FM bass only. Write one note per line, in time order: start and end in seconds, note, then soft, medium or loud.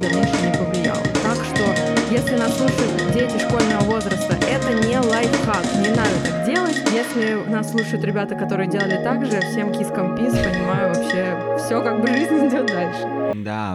0.00 0.35 F2 medium
0.33 0.42 G#1 medium
0.44 0.52 A#1 medium
0.54 0.82 D#2 loud
0.84 0.93 A#1 loud
1.05 1.22 D#2 medium
1.25 1.63 D#2 loud
1.66 1.94 A#1 loud
1.97 2.45 D#2 medium
2.48 2.56 A#1 loud
2.68 2.85 D#2 medium
2.88 3.27 D#2 loud
3.70 3.79 D#2 medium
3.80 4.08 C#2 loud
4.11 4.19 G#1 loud
4.31 4.48 C#2 medium
4.52 4.90 C#2 loud
4.92 5.21 G#1 loud
5.23 5.71 C#2 medium
5.74 5.83 G#1 loud
5.95 6.12 C#2 medium
6.15 6.25 C#2 loud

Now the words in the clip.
дальнейшем не повлияло. Так что, если нас слушают дети школьного возраста, это не лайфхак, не надо так делать. Если нас слушают ребята, которые делали так же, всем кискам пис, понимаю, вообще все как бы жизнь идет дальше. Да,